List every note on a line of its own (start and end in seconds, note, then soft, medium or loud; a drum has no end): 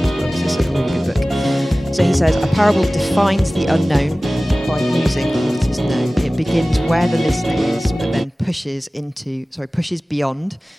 0.00 1.14 D#3 medium
0.00 1.13 G3 medium
0.00 1.11 A#3 medium
0.00 1.14 C4 medium
0.00 0.86 D#4 loud
0.00 1.14 F4 medium
0.00 0.86 D#5 loud
0.00 closed hi-hat medium
0.04 0.20 G4 medium
0.04 0.20 A#4 medium
0.04 0.19 D#5 medium
0.04 kick loud
0.04 muted conga soft
0.04 shaker medium
0.19 0.29 F1 medium
0.19 muted clean electric guitar stroke soft
0.19 shaker medium
0.32 0.53 F2 medium
0.32 muted clean electric guitar stroke soft
0.32 open hi-hat medium
0.32 muted conga soft
0.32 high conga medium
0.32 shaker medium
0.47 0.59 G4 medium
0.47 0.58 A#4 medium
0.47 0.58 D#5 medium
0.47 shaker medium
0.60 0.80 F1 medium
0.60 muted clean electric guitar stroke soft
0.60 kick loud
0.60 snare loud
0.60 closed hi-hat medium
0.60 muted conga soft
0.60 shaker loud
0.75 0.86 G4 medium
0.75 0.87 A#4 medium
0.75 0.87 D#5 medium
0.75 shaker medium
0.87 1.08 F2 loud
0.87 1.00 G4 medium
0.87 1.01 A#4 medium
0.87 1.01 D#5 medium
0.87 open hi-hat medium
0.87 low conga medium
1.02 muted clean electric guitar stroke medium
1.02 shaker medium
1.15 1.26 C#2 loud
1.15 2.26 C#3 medium
1.15 2.26 F3 medium
1.15 2.26 G#3 medium
1.15 2.26 B3 medium
1.15 1.98 C#4 medium
1.15 2.26 F4 medium
1.15 1.98 C#5 loud
1.15 muted clean electric guitar stroke soft
1.15 kick loud
1.15 closed hi-hat medium
1.15 high conga medium
1.15 low conga medium
1.15 shaker medium
1.30 1.40 C#2 medium
1.30 1.43 G#4 medium
1.30 1.44 B4 medium
1.30 1.44 F5 medium
1.30 shaker medium
1.43 1.64 C#3 medium
1.43 1.57 G#4 medium
1.43 1.57 B4 medium
1.43 1.57 F5 medium
1.43 open hi-hat medium
1.43 high conga loud
1.58 muted clean electric guitar stroke soft
1.58 shaker medium
1.71 1.91 C#2 loud
1.71 kick loud
1.71 high tom medium
1.71 muted conga soft
1.71 shaker medium
1.85 muted clean electric guitar stroke medium
1.85 shaker medium
1.99 2.20 C#3 loud
1.99 2.15 G#4 medium
1.99 2.14 B4 loud
1.99 2.13 F5 medium
1.99 mid tom loud
1.99 muted conga soft
1.99 high conga soft
1.99 shaker medium
2.14 muted clean electric guitar stroke soft
2.14 floor tom loud
2.14 low conga medium
2.14 shaker soft
2.26 2.38 F#1 loud
2.26 4.20 E3 medium
2.26 4.20 F#3 medium
2.26 4.20 A#3 medium
2.26 4.20 C#4 medium
2.26 3.91 C#4 loud
2.26 2.44 E4 medium
2.26 4.20 F#4 medium
2.26 2.43 A#4 medium
2.26 3.91 C#5 loud
2.26 2.42 C#5 medium
2.26 kick loud
2.26 crash loud
2.26 muted conga soft
2.26 shaker medium
2.41 2.52 F#1 loud
2.41 muted clean electric guitar stroke soft
2.41 shaker medium
2.54 2.75 F#2 medium
2.54 muted clean electric guitar stroke soft
2.54 open hi-hat medium
2.54 high conga medium
2.54 shaker medium
2.70 2.82 E4 medium
2.70 2.82 A#4 medium
2.70 2.81 C#5 medium
2.70 shaker medium
2.82 3.03 F#1 medium
2.82 kick loud
2.82 snare loud
2.82 closed hi-hat medium
2.82 muted conga soft
2.82 shaker loud
2.98 3.11 E4 medium
2.98 3.12 A#4 medium
2.98 3.12 C#5 medium
2.98 shaker medium
3.11 3.31 F#2 loud
3.11 3.24 E4 medium
3.11 3.25 A#4 medium
3.11 3.25 C#5 medium
3.11 open hi-hat medium
3.11 muted conga soft
3.11 low conga medium
3.26 muted clean electric guitar stroke medium
3.26 shaker medium
3.38 3.49 F#1 loud
3.38 kick loud
3.38 closed hi-hat medium
3.38 muted conga soft
3.38 high conga medium
3.38 low conga medium
3.38 shaker medium
3.42 muted clean electric guitar stroke soft
3.53 3.64 F#1 loud
3.53 3.66 E4 medium
3.53 3.67 A#4 medium
3.53 3.68 C#5 medium
3.53 shaker medium
3.67 3.87 F#2 loud
3.67 3.80 E4 medium
3.67 3.80 A#4 medium
3.67 3.81 C#5 medium
3.67 open hi-hat medium
3.67 muted conga soft
3.67 high conga loud
3.82 muted clean electric guitar stroke soft
3.82 shaker medium
3.94 4.15 F#1 loud
3.94 muted clean electric guitar stroke soft
3.94 kick loud
3.94 snare loud
3.94 closed hi-hat medium
3.94 muted conga soft
3.94 shaker medium
4.09 muted clean electric guitar stroke medium
4.09 shaker medium
4.22 4.53 B1 loud
4.22 6.43 D#3 medium
4.22 6.43 G#3 medium
4.22 6.43 B3 medium
4.22 8.26 C#4 medium
4.22 6.14 D#4 medium
4.22 4.39 D#4 medium
4.22 8.26 F#4 medium
4.22 4.39 G#4 medium
4.22 4.38 C#5 loud
4.22 6.14 D#5 loud
4.22 open hi-hat medium
4.22 muted conga soft
4.22 high conga soft
4.22 shaker medium
4.36 muted clean electric guitar stroke medium
4.36 low conga medium
4.36 shaker medium
4.49 4.67 D#4 medium
4.49 4.66 G#4 loud
4.49 4.65 C#5 loud
4.49 kick loud
4.49 closed hi-hat medium
4.49 muted conga soft
4.49 shaker medium
4.64 4.76 B1 loud
4.64 muted clean electric guitar stroke soft
4.64 shaker medium
4.78 4.99 B2 loud
4.78 muted clean electric guitar stroke soft
4.78 open hi-hat medium
4.78 muted conga soft
4.78 high conga medium
4.78 shaker medium
4.93 5.06 D#4 medium
4.93 5.06 G#4 medium
4.93 5.05 C#5 medium
4.93 shaker medium
5.05 5.26 B1 medium
5.05 muted clean electric guitar stroke medium
5.05 kick loud
5.05 snare loud
5.05 closed hi-hat medium
5.05 shaker loud
5.21 5.35 D#4 medium
5.21 5.36 G#4 medium
5.21 5.37 C#5 medium
5.21 shaker medium
5.34 5.54 B2 loud
5.34 5.48 D#4 medium
5.34 5.49 G#4 medium
5.34 5.49 C#5 medium
5.34 open hi-hat medium
5.34 muted conga soft
5.34 low conga medium
5.49 muted clean electric guitar stroke medium
5.49 shaker medium
5.61 5.72 B1 loud
5.61 muted clean electric guitar stroke soft
5.61 kick loud
5.61 closed hi-hat medium
5.61 high conga medium
5.61 low conga medium
5.61 shaker medium
5.77 5.87 B1 medium
5.77 5.89 D#4 medium
5.77 5.90 G#4 medium
5.77 5.91 C#5 medium
5.77 shaker medium
5.89 6.10 B2 loud
5.89 6.03 D#4 medium
5.89 6.04 G#4 medium
5.89 6.04 C#5 medium
5.89 open hi-hat medium
5.89 high conga medium
6.06 muted clean electric guitar stroke soft
6.06 shaker medium
6.17 6.37 B1 loud
6.17 kick loud
6.17 snare loud
6.17 closed hi-hat medium
6.17 muted conga soft
6.17 shaker medium
6.33 muted clean electric guitar stroke soft
6.33 shaker medium
6.45 6.76 A#1 loud
6.45 8.26 E3 medium
6.45 8.26 F#3 medium
6.45 8.26 A#3 medium
6.45 6.63 E4 medium
6.45 8.26 F#4 loud
6.45 6.62 A#4 medium
6.45 6.61 C#5 loud
6.45 8.26 F#5 loud
6.45 open hi-hat medium
6.45 muted conga soft
6.45 high conga soft
6.45 shaker medium
6.60 muted clean electric guitar stroke medium
6.60 low conga medium
6.60 shaker medium
6.73 6.94 E4 loud
6.73 6.89 A#4 loud
6.73 6.88 C#5 loud
6.73 kick loud
6.73 closed hi-hat medium
6.73 muted conga soft
6.73 shaker medium
6.88 6.98 A#1 loud
6.88 muted clean electric guitar stroke soft
6.88 shaker medium
7.01 7.21 A#2 loud
7.01 muted clean electric guitar stroke soft
7.01 open hi-hat medium
7.01 muted conga soft
7.01 high conga medium
7.01 shaker medium
7.17 7.29 E4 medium
7.17 7.29 A#4 medium
7.17 7.29 C#5 medium
7.17 shaker medium
7.28 7.58 A#1 medium
7.28 muted clean electric guitar stroke soft
7.28 kick loud
7.28 snare loud
7.28 closed hi-hat medium
7.28 muted conga soft
7.28 shaker loud
7.44 7.57 E4 medium
7.44 7.57 A#4 medium
7.44 7.58 C#5 medium
7.44 shaker medium
7.56 7.77 A#2 loud
7.56 7.70 E4 medium
7.56 7.71 A#4 medium
7.56 7.71 C#5 medium
7.56 open hi-hat medium
7.56 low conga medium
7.73 muted clean electric guitar stroke soft
7.73 shaker medium
7.85 7.96 A#1 loud
7.85 muted clean electric guitar stroke soft
7.85 kick loud
7.85 closed hi-hat medium
7.85 muted conga soft
7.85 high conga medium
7.85 low conga medium
7.85 shaker medium
8.00 8.09 A#1 medium
8.00 8.13 E4 medium
8.00 8.13 A#4 medium
8.00 8.14 C#5 medium
8.00 shaker medium
8.13 8.26 A#2 loud
8.13 8.26 E4 medium
8.13 8.26 A#4 medium
8.13 8.26 C#5 medium
8.13 open hi-hat medium
8.13 muted conga soft
8.13 high conga medium